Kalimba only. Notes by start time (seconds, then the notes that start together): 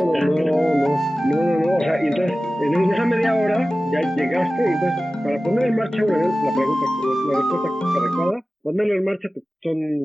Already playing: A4
0.21 F3 A4
0.37 F4
0.53 C4
0.85 D3
1.17 A#3
1.33 A3
1.64 D3 F4
1.80 D5
2.12 A#3 D5
2.28 A#4
2.44 F4
2.75 F3
3.23 C4
3.55 F3 C5
3.71 A4
4.03 C4 C5
4.18 F4
4.35 C4
4.66 D3
4.97 C5
5.14 A3
5.45 D3 A4
5.61 F4
5.93 A3 A4
6.08 D4
6.24 A3
6.55 C4
6.86 A#5
7.02 G4
7.34 C4 G5
7.50 A4
7.81 F3 C5
7.97 F4
8.13 C4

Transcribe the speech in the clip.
No, no, no, no, no, no, o sea, y entonces, en en esa media hora ya llegaste, entonces, para poner en marcha un avión, la pregunta, la respuesta adecuada, ponerlo en marcha te- son